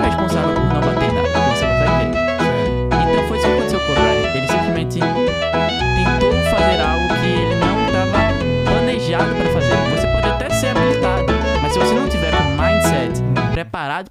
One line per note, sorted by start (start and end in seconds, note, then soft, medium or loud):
0.00 0.54 E2 medium
0.00 0.17 E4 medium
0.00 0.16 G#5 loud
0.04 0.42 E2 loud
0.18 0.29 E4 medium
0.30 0.55 E3 medium
0.30 0.56 G#3 loud
0.30 0.56 B3 loud
0.30 0.43 E4 medium
0.30 0.56 E4 loud
0.44 0.55 E4 medium
0.56 0.94 B1 medium
0.56 1.06 B2 medium
0.56 0.81 E4 medium
0.70 1.06 B3 medium
0.82 1.08 E3 medium
0.82 1.08 G#3 medium
0.82 1.08 B3 medium
0.82 0.95 E4 medium
0.82 1.08 E4 loud
0.96 1.09 E4 medium
0.96 1.09 G#4 medium
1.09 1.47 E2 loud
1.09 1.59 E2 medium
1.09 1.27 B4 medium
1.25 1.52 C#5 loud
1.34 1.60 E3 medium
1.34 1.60 G#3 loud
1.34 1.44 B3 medium
1.34 1.41 B3 medium
1.34 1.61 B3 loud
1.34 1.45 E4 medium
1.34 1.37 E4 medium
1.34 1.61 E4 loud
1.34 1.45 B4 loud
1.34 1.45 G#5 medium
1.51 1.64 D5 loud
1.61 1.99 B1 medium
1.61 2.11 B2 medium
1.61 2.02 E5 loud
1.86 2.12 E3 medium
1.86 2.12 G#3 medium
1.86 1.97 B3 medium
1.86 1.94 B3 medium
1.86 2.12 B3 medium
1.86 1.97 E4 medium
1.86 1.90 E4 medium
1.86 2.13 E4 medium
1.86 1.97 B4 medium
1.86 1.97 G#5 loud
2.13 2.63 E2 medium
2.13 2.51 E2 medium
2.13 2.30 E5 loud
2.28 2.39 C#5 medium
2.38 2.64 E3 loud
2.38 2.65 G#3 loud
2.38 2.49 B3 medium
2.38 2.46 B3 medium
2.38 2.65 B3 loud
2.38 2.49 E4 loud
2.38 2.42 E4 medium
2.38 2.65 E4 loud
2.38 2.49 B4 medium
2.38 2.78 B4 medium
2.38 2.49 G#5 medium
2.65 3.03 B1 medium
2.65 3.16 B2 medium
2.91 3.17 E3 medium
2.91 3.17 G#3 medium
2.91 3.01 B3 loud
2.91 2.98 B3 medium
2.91 3.17 B3 medium
2.91 3.01 E4 medium
2.91 2.94 E4 medium
2.91 3.18 E4 loud
2.91 3.02 B4 loud
2.91 3.02 G#5 loud
3.06 3.19 B4 medium
3.17 3.56 D2 medium
3.17 3.43 D3 medium
3.17 3.31 G#4 medium
3.31 3.59 B4 medium
3.43 3.69 D3 medium
3.43 3.53 A3 medium
3.43 3.50 A3 medium
3.43 3.69 A3 medium
3.43 3.51 D4 medium
3.43 3.70 D4 loud
3.43 3.54 F#4 loud
3.43 3.51 F#4 medium
3.43 3.70 F#4 loud
3.43 3.54 D5 medium
3.43 3.54 A5 medium
3.58 3.70 C#5 medium
3.69 3.92 C#2 medium
3.69 4.21 A2 medium
3.69 4.25 D5 loud
3.95 4.19 D2 medium
3.95 4.21 D3 medium
3.95 4.06 A3 medium
3.95 4.21 A3 medium
3.95 4.03 A3 medium
3.95 4.22 D4 medium
3.95 4.03 D4 medium
3.95 4.06 F#4 medium
3.95 4.22 F#4 loud
3.95 4.03 F#4 medium
3.95 4.06 D5 medium
3.95 4.06 A5 loud
4.22 4.60 E2 medium
4.22 4.73 E2 medium
4.22 4.64 E5 loud
4.48 4.74 E3 medium
4.48 4.74 G#3 loud
4.48 4.58 B3 medium
4.48 4.55 B3 medium
4.48 4.74 B3 medium
4.48 4.59 E4 medium
4.48 4.51 E4 medium
4.48 4.74 E4 loud
4.48 4.59 B4 medium
4.48 4.59 G#5 medium
4.75 5.13 B1 medium
4.75 5.25 B2 medium
5.00 5.15 E3 medium
5.00 5.15 G#3 medium
5.00 5.11 B3 medium
5.00 5.08 B3 medium
5.00 5.15 B3 medium
5.00 5.11 E4 medium
5.00 5.04 E4 medium
5.00 5.14 E4 loud
5.00 5.11 B4 loud
5.00 5.11 G#5 medium
5.15 5.27 B3 soft
5.15 5.26 E4 medium
5.15 5.29 B4 medium
5.26 5.77 E2 medium
5.26 5.65 E2 medium
5.26 5.43 D5 loud
5.42 5.70 E5 loud
5.52 5.67 E3 medium
5.52 5.67 G#3 loud
5.52 5.63 B3 medium
5.52 5.60 B3 medium
5.52 5.67 B3 medium
5.52 5.63 E4 medium
5.52 5.56 E4 medium
5.52 5.66 E4 loud
5.52 5.63 B4 medium
5.52 5.63 G#5 loud
5.67 5.80 B3 soft
5.67 5.79 E4 medium
5.67 5.81 F#5 loud
5.79 6.17 B1 medium
5.79 6.29 B2 medium
5.79 6.19 G#5 loud
6.05 6.30 E3 medium
6.05 6.30 G#3 medium
6.05 6.15 B3 medium
6.05 6.12 B3 medium
6.05 6.31 B3 medium
6.05 6.16 E4 medium
6.05 6.08 E4 medium
6.05 6.31 E4 medium
6.05 6.16 B4 medium
6.05 6.16 G#5 loud
6.20 6.31 B4 medium
6.31 6.82 E2 medium
6.31 6.51 E2 medium
6.31 6.47 D5 loud
6.46 6.73 E5 loud
6.57 6.80 D2 medium
6.57 6.83 E3 medium
6.57 6.83 G#3 loud
6.57 6.67 B3 medium
6.57 6.64 B3 medium
6.57 6.83 B3 medium
6.57 6.68 E4 medium
6.57 6.60 E4 medium
6.57 6.84 E4 loud
6.57 6.68 B4 medium
6.57 6.68 G#5 medium
6.72 6.84 F#5 loud
6.83 7.06 C#2 medium
6.83 7.34 B2 medium
6.83 7.25 G#5 loud
7.09 7.32 B1 medium
7.09 7.35 E3 medium
7.09 7.35 G#3 medium
7.09 7.20 B3 medium
7.09 7.17 B3 medium
7.09 7.35 B3 medium
7.09 7.20 E4 loud
7.09 7.13 E4 medium
7.09 7.36 E4 medium
7.09 7.20 B4 loud
7.09 7.20 G#5 loud
7.23 7.37 G#4 medium
7.35 7.55 A1 loud
7.35 7.86 A2 medium
7.35 7.52 B4 medium
7.51 7.63 C#5 loud
7.61 7.85 A1 medium
7.61 7.87 E3 medium
7.61 7.72 A3 medium
7.61 7.69 A3 medium
7.61 7.88 A3 loud
7.61 7.69 C#4 medium
7.61 7.88 C#4 loud
7.61 7.72 E4 medium
7.61 7.69 E4 medium
7.61 7.88 E4 medium
7.61 7.74 A4 medium
7.61 7.72 C#5 medium
7.61 7.72 A5 loud
7.75 7.89 A4 medium
7.88 8.11 G#1 medium
7.88 8.38 E2 medium
7.88 8.14 C#5 medium
8.13 8.37 F#1 medium
8.13 8.28 E3 medium
8.13 8.24 A3 loud
8.13 8.21 A3 medium
8.13 8.29 A3 medium
8.13 8.21 C#4 medium
8.13 8.29 C#4 medium
8.13 8.24 E4 medium
8.13 8.21 E4 medium
8.13 8.27 E4 medium
8.13 8.24 C#5 loud
8.13 8.31 E5 loud
8.13 8.24 A5 loud
8.28 8.41 C#4 medium
8.28 8.40 E4 medium
8.28 8.43 C#5 medium
8.40 8.78 E1 medium
8.40 8.91 E2 medium
8.40 9.19 B4 loud
8.66 8.91 E3 medium
8.66 8.92 G#3 medium
8.66 8.76 B3 medium
8.66 8.92 B3 medium
8.66 8.73 B3 medium
8.66 8.77 E4 medium
8.66 8.92 E4 medium
8.66 8.69 E4 medium
8.66 8.77 B4 medium
8.66 8.77 G#5 medium
8.93 9.31 B1 medium
8.93 9.43 B2 medium
9.19 9.44 E3 medium
9.19 9.44 G#3 medium
9.19 9.29 B3 medium
9.19 9.26 B3 medium
9.19 9.45 B3 medium
9.19 9.29 E4 loud
9.19 9.22 E4 medium
9.19 9.45 E4 medium
9.19 9.29 B4 loud
9.19 9.30 G#5 medium
9.33 9.47 G#4 medium
9.45 9.83 E1 medium
9.45 9.96 E2 medium
9.45 9.59 B4 medium
9.60 9.87 C#5 loud
9.71 9.96 E3 medium
9.71 9.96 G#3 loud
9.71 9.81 B3 medium
9.71 9.78 B3 medium
9.71 9.96 B3 medium
9.71 9.81 E4 medium
9.71 9.74 E4 medium
9.71 9.97 E4 loud
9.71 9.81 B4 medium
9.71 9.81 G#5 loud
9.85 9.98 D5 medium
9.96 10.35 B1 medium
9.96 10.22 F#2 medium
9.96 10.37 E5 medium
10.22 10.48 G#2 medium
10.22 10.33 B3 medium
10.22 10.30 B3 medium
10.22 10.33 E4 medium
10.22 10.26 E4 medium
10.22 10.33 B4 loud
10.22 10.33 G#5 medium
10.49 10.68 A1 loud
10.49 10.99 A2 medium
10.49 10.63 E5 loud
10.64 10.75 C#5 medium
10.75 10.98 A1 medium
10.75 10.90 E3 medium
10.75 10.85 A3 medium
10.75 10.82 A3 medium
10.75 10.90 A3 medium
10.75 10.82 C#4 medium
10.75 10.90 C#4 loud
10.75 10.86 E4 medium
10.75 10.82 E4 medium
10.75 10.89 E4 medium
10.75 10.91 A4 medium
10.75 11.13 B4 medium
10.75 10.86 C#5 medium
10.75 10.86 A5 loud
10.90 11.02 C#4 medium
10.90 11.01 E4 medium
10.90 11.02 B4 medium
11.02 11.24 B1 medium
11.02 11.52 E2 medium
11.02 11.16 C#5 loud
11.17 11.27 C#5 loud
11.28 11.50 C#2 medium
11.28 11.53 E3 medium
11.28 11.34 A3 medium
11.28 11.38 A3 medium
11.28 11.53 A3 medium
11.28 11.34 C#4 medium
11.28 11.53 C#4 medium
11.28 11.38 E4 medium
11.28 11.35 E4 medium
11.28 11.54 E4 medium
11.28 11.41 B4 loud
11.28 11.38 C#5 loud
11.28 11.38 A5 loud
11.41 11.59 A4 medium
11.41 11.57 C#5 medium
11.54 11.92 D2 medium
11.54 11.79 D3 medium
11.54 11.72 A4 medium
11.71 11.98 B4 loud
11.80 12.05 D3 medium
11.80 11.90 A3 medium
11.80 11.87 A3 medium
11.80 12.05 A3 medium
11.80 11.87 D4 medium
11.80 12.06 D4 loud
11.80 11.90 F#4 medium
11.80 11.87 F#4 medium
11.80 12.06 F#4 loud
11.80 11.90 D5 medium
11.80 11.91 A5 medium
11.96 12.07 C#5 medium
12.06 12.28 C#2 medium
12.06 12.31 G#2 medium
12.06 12.56 D5 medium
12.32 12.54 D2 medium
12.32 12.57 F#2 medium
12.32 12.39 A3 medium
12.32 12.42 A3 loud
12.32 12.39 D4 medium
12.32 12.42 F#4 loud
12.32 12.39 F#4 medium
12.32 12.42 D5 loud
12.32 12.42 A5 loud
12.58 13.08 E2 medium
12.58 12.96 E2 medium
12.58 12.97 E5 loud
12.84 13.09 E3 medium
12.84 13.09 G#3 medium
12.84 12.94 B3 medium
12.84 12.90 B3 medium
12.84 13.09 B3 loud
12.84 12.94 E4 medium
12.84 12.86 E4 medium
12.84 13.10 E4 medium
12.84 12.94 B4 medium
12.84 12.94 G#5 loud
13.10 13.48 B1 medium
13.10 13.55 B2 medium
13.36 13.55 E3 medium
13.36 13.55 G#3 medium
13.36 13.46 B3 medium
13.36 13.43 B3 medium
13.36 13.55 B3 medium
13.36 13.46 E4 medium
13.36 13.39 E4 medium
13.36 13.55 E4 medium
13.36 13.46 B4 loud
13.36 13.46 G#5 medium
13.51 13.55 G#4 medium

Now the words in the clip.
responsável por não bater em nada, porque você consegue ver. Certo. Então foi isso que aconteceu com o Brian. Ele simplesmente tentou fazer algo que ele não estava planejado pra fazer. Você pode até ser habilitado, mas se você não tiver com mindset Hum. preparado